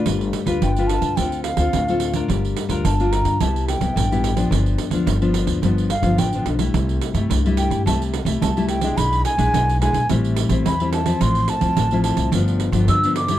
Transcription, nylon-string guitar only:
\new Staff \with { instrumentName = "Nylon-string guitar" } { \time 4/4 \key g \mixolydian \tempo 4 = 108 << { <d' f' b'>8. <d' f' b'>8 <d' f' b'>8. <c' f' a'>8. <c' f' a'>8 <c' f' a'>8 <d' f' bes'>16~ | <d' f' bes'>8. <d' f' bes'>8 <d' f' bes'>8. <g b e'>8. <g b e'>8 <g b e'>8 <f b d'>16~ | <f b d'>8. <f b d'>8 <f b d'>8. <f b d'>8 r16 <f b d'>8 <f b d'>8 <g a e'>16~ | <g a e'>8. <g a e'>8 <g a e'>8. <g a e'>8 r16 <g a e'>8 <g a e'>8 <aes d' e'>16~ |
<aes d' e'>8. <gis d' e'>8. <gis d' e'>16 r16 <g c' e'>8. <g c' e'>8 <g c' e'>8 <f c' e'>16~ | <f c' e'>8. <f c' e'>8 <f c' e'>8. <f b d'>8. <f b d'>8 <f b d'>8 <g d' e'>16 | } \\ { g4 d4 d4 a,4 | g4 d4 c4 g,4 | g,4 d4 g,4 d4 | c4 g,4 c4 c4 |
b,4 b,4 a,4 e4 | a,4 a,4 g,4 d4 | } >> }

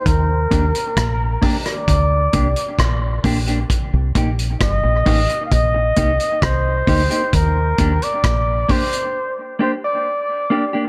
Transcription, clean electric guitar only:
\new Staff \with { instrumentName = "Clean electric guitar" } { \time 4/4 \key ees \major \tempo 4 = 66 r8 <bes d' g'>16 r8. <bes d' g'>16 r8. <bes d' g'>16 r8. <bes d' g'>16 <bes d' g'>16 | r8 <bes ees' g'>16 r8. <bes ees' g'>16 r8. <bes ees' g'>16 r8. <bes ees' g'>16 <bes ees' g'>16 | r8 <bes d' g'>16 r8. <bes d' g'>16 r8. <bes d' g'>16 r8. <bes d' g'>16 <bes d' g'>16 | }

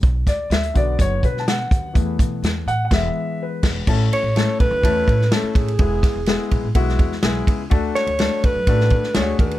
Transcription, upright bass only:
\new Staff \with { instrumentName = "Upright bass" } { \clef bass \time 4/4 \key a \major \tempo 4 = 125 b,,8 d,8 d,8 b,,8 fis,,8 b,4 dis,8 | e,8 b,8 e,8 a,8 e,,8 r4 e,,8 | a,,8 r16 a,,8 r16 b,,16 cis,16 e,8 a,8 r8 a,,8 | e,,8 r16 e,,8 r16 b,,16 a,,16 b,,8 e,8 b,,8 cis,8 |
d,8 r16 d,8 r16 e,16 fis,16 a,,8 d8 d,8 dis,8 | }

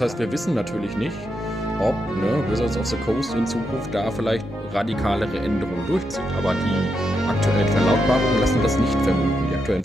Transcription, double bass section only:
\new Staff \with { instrumentName = "Double bass section" } { \clef bass \time 3/4 \key des \major \tempo 4 = 148 f,,2 bes,,8 aes,,8 | a,,2 ges,,4 | des,2 ges,,4 | aes,,2~ aes,,8 r8 |
des,4 des,4 des,4 | ges,,4 ges,,4 ges,,4 | aes,,2. | des,2~ des,8 r8 | }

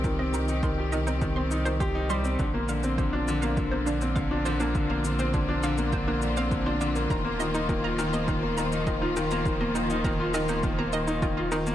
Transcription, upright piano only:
\new Staff \with { instrumentName = "Upright piano" } { \time 4/4 \key bes \mixolydian \tempo 4 = 102 ees16 c'16 ees16 ees'16 ees16 g'16 ees16 c'16 ees16 c'16 ees'16 ees16 g'16 ees'16 g16 c'16 | d16 bes16 d16 c'16 d16 d'16 d16 bes16 d16 bes16 d16 c'16 d16 d'16 d16 bes16 | d16 bes16 d16 c'16 d16 d'16 d16 bes16 d16 bes16 d16 c'16 d16 d'16 d16 bes16 | ees16 bes16 ees16 ees'16 ees16 f'16 ees16 bes16 ees16 bes16 ees16 ees'16 ees16 f'16 ees16 bes16 |
ees16 bes16 ees16 ees'16 ees16 f'16 ees16 bes16 ees16 bes16 ees16 ees'16 ees16 f'16 ees16 bes16 | }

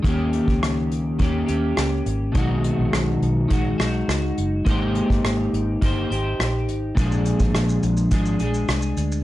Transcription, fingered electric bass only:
\new Staff \with { instrumentName = "Fingered electric bass" } { \clef bass \time 4/4 \key aes \major \tempo 4 = 104 ees,8. des,4~ des,16 ees,8 ees,8 des,8 aes,,8 | b,,8. bes,,16 b,,8 b,,8 bes,,8 b,,8 des,8 fis,,8 | aes,,8. g,,16 aes,,8 aes,,8 g,,8 aes,,8 bes,,8 aes,,8 | bes,,8. aes,,16 bes,,8 bes,,8 aes,,8 bes,,8 c,8 d,8 | }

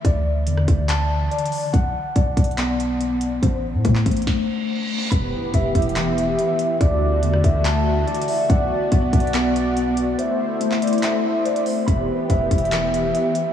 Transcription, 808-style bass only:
\new Staff \with { instrumentName = "808-style bass" } { \clef bass \time 4/4 \key e \minor \tempo 4 = 142 d,4 e,8 d,4. r4 | b,,8 r8 b,,8 b,,2~ b,,8 | a,,8. a,16 a,8 a,,8 r2 | e,,8 r8 e,,8 e,,4. r4 |
d,4 e,8 d,4. r4 | b,,8 r8 b,,8 b,,2~ b,,8 | r1 | e,,8 r8 e,,8 e,,4. r4 | }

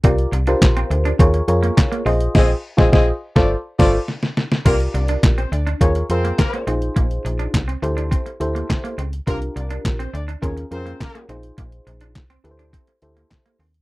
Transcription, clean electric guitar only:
\new Staff \with { instrumentName = "Clean electric guitar" } { \time 4/4 \key c \mixolydian \tempo 4 = 104 c'16 r8 d'16 r16 c'16 r16 d'16 c'16 r8 bes16 r16 bes16 c'16 r16 | r1 | c'16 r8 d'16 r16 c'16 r16 d'16 c'16 r8 bes16 r16 bes16 c'16 r16 | bes16 r8 d'16 r16 c'16 r16 d'16 c'16 r8 bes16 r16 bes16 c'16 r16 |
c'16 r8 d'16 r16 c'16 r16 d'16 c'16 r8 bes16 r16 bes16 c'16 r16 | bes16 r8 d'16 r16 c'16 r16 d'16 c'16 r8 bes16 r16 bes16 c'16 r16 | }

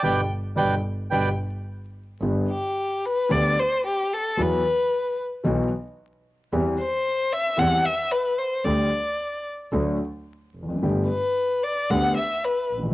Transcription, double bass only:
\new Staff \with { instrumentName = "Double bass" } { \clef bass \time 4/4 \key g \major \tempo 4 = 111 g,,8 r8 g,,8 r8 g,,8 r4. | g,,8 r4. d,8 r4. | e,8 r4. b,,8 r4. | e,8 r4. e,8 r4. |
d,8 r4. d,8 r4 f,,8 | g,,8 r4. d,8 r4 bes,,8 | }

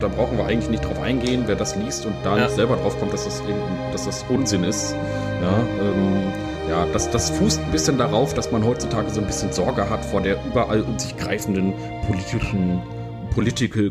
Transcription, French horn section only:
\new Staff \with { instrumentName = "French horn section" } { \time 3/4 \key aes \major \tempo 4 = 82 f'8 ees'8 des'8 f'8 g'8 f'8 | aes'8 bes'8 aes'4 c'8 r8 | \key ees \major ees'8 d'8 c'8 ees'8 f'8 ees'8 | g'8 f'8 ees'8 g'8 aes'8 g'8 |
f'16 ees'16 des'8 bes4 c'4 | ees'4 d'4. r8 | }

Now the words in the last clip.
da brauchen wir eigentlich nicht drauf eingehen, wer das liest und da Ja. nicht selber drauf kommt, dass das irgendein, dass das Unsinn ist. Ja, ähm, ja, das, das fußt ein bisschen darauf, dass man heutzutage so ein bisschen Sorge hat vor der überall um sich greifenden politischen Political